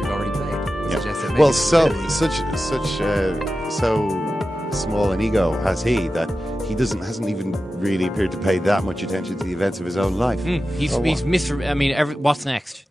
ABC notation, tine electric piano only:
X:1
M:4/4
L:1/16
Q:"Swing 16ths" 1/4=96
K:Bb
V:1 name="Tine electric piano"
[G,DFABc]3 [G,DFABc]3 [G,DFABc] z8 z | [E,EFGd]3 [E,EFGd]3 [E,EFGd] z4 [F,CEGAd]3 [F,CEGAd]2 | [B,FAcd]3 [B,FAcd]3 [B,FAcd] z8 z | [_G,_DF_ABc]3 [G,DFABc]3 [G,DFABc] z8 z |
[B,FAcd]16 |]